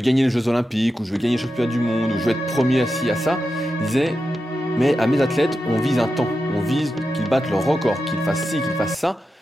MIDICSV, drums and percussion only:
0, 0, Header, 1, 2, 480
1, 0, Start_track
1, 0, Key_signature, 4, "minor"
1, 0, Tempo, 363636
1, 1527, Time_signature, 4, 2, 24, 8
1, 11809, End_track
2, 0, Start_track
2, 0, Title_t, "Drums"
2, 1527, Note_on_c, 9, 36, 102
2, 1659, Note_off_c, 9, 36, 0
2, 1899, Note_on_c, 9, 36, 54
2, 2031, Note_off_c, 9, 36, 0
2, 3444, Note_on_c, 9, 36, 106
2, 3576, Note_off_c, 9, 36, 0
2, 5124, Note_on_c, 9, 36, 57
2, 5256, Note_off_c, 9, 36, 0
2, 5364, Note_on_c, 9, 36, 108
2, 5496, Note_off_c, 9, 36, 0
2, 5739, Note_on_c, 9, 36, 57
2, 5871, Note_off_c, 9, 36, 0
2, 7288, Note_on_c, 9, 36, 106
2, 7420, Note_off_c, 9, 36, 0
2, 8967, Note_on_c, 9, 36, 56
2, 9099, Note_off_c, 9, 36, 0
2, 9206, Note_on_c, 9, 36, 106
2, 9338, Note_off_c, 9, 36, 0
2, 9579, Note_on_c, 9, 36, 56
2, 9711, Note_off_c, 9, 36, 0
2, 11125, Note_on_c, 9, 36, 99
2, 11257, Note_off_c, 9, 36, 0
2, 11809, End_track
0, 0, End_of_file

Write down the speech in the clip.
gagner les Jeux Olympiques ou je veux gagner les championnats du monde ou je veux être premier assis à ça. Il disait mais à mes athlètes on vise un temps, on vise qu'ils battent leur record, qu'ils fassent ci, qu'ils fassent ça.